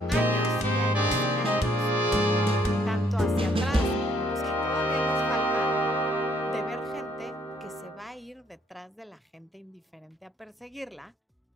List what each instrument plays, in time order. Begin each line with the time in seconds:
Already playing: upright bass F2, grand piano F3 G#3 A#3 D#4 G5
0.12 upright bass A#2, steel-string acoustic guitar F3 A#3 D#4 G#4, trombone section G#3 C4 D#4, trumpet section C4 G4 G#4 D#5, kick, hi-hat pedal, ride
0.45 ride
0.60 upright bass G#2, trombone section D#3 G#3 C4, steel-string acoustic guitar F3 A#3 D#4 G#4, trumpet section G4, kick, ride
0.64 trumpet section G#3 D#4 C5
0.93 trombone section D#3 G#3 D4, trumpet section C4 G4 G#4 D5
1.10 upright bass C3, steel-string acoustic guitar F3 A#3 D#4 G#4, kick, hi-hat pedal, ride
1.44 trombone section G#3 C4 D#4, trumpet section C4 G4 G#4 D#5, snare
1.60 steel-string acoustic guitar A#2 F3 G#3 D4, upright bass A#2, trombone section F3 D4 G#4, trumpet section A#3 F4 G#4 D5, kick, ride
2.12 upright bass G#2, steel-string acoustic guitar A#2 F3 G#3 D4, kick, hi-hat pedal, ride
2.47 snare, ride
2.64 upright bass G2, steel-string acoustic guitar A#2 F3 G#3 D4, kick, ride
3.18 upright bass F2, steel-string acoustic guitar A#2 F3 G#3 D4, grand piano F3 G#3 A#3 D4 G#4, hi-hat pedal
3.37 snare
3.55 snare
3.68 grand piano D#2 D#3, steel-string acoustic guitar D#3
3.74 upright bass D#2, trombone section D#3 A#3 C4 G4, steel-string acoustic guitar G3, grand piano C4 F4, trumpet section C4 G4 A#4 D#5, kick, snare, crash
3.81 steel-string acoustic guitar C4, grand piano G4
3.90 steel-string acoustic guitar F4
4.32 grand piano A#4
4.39 grand piano D5
4.48 grand piano F5
4.56 grand piano A#5
4.67 grand piano D6
4.78 grand piano F6
4.89 grand piano A#6